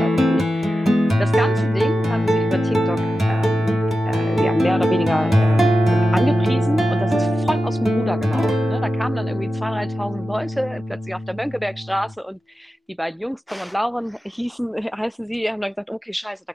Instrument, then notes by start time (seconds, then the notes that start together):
nylon-string guitar
Already playing: E3 A3
0.18 A3 C4
0.40 E3
0.63 G#3
0.86 G#3 B3
1.10 A2
1.33 A4
1.57 A3
1.80 A4
2.04 E3
2.28 A4
2.51 C4
2.75 A4
2.97 E3
3.20 A2
3.43 A4
3.67 A3
3.91 A4
4.13 E3
4.38 A4
4.60 C4
4.83 A4
5.06 E3
5.32 A2
5.59 F4
5.86 F3
6.17 F4
6.46 A3
6.78 F4
7.12 D4
7.48 F4
7.85 A3
8.23 A2
8.33 C4
8.38 E4
8.43 A4
8.48 C5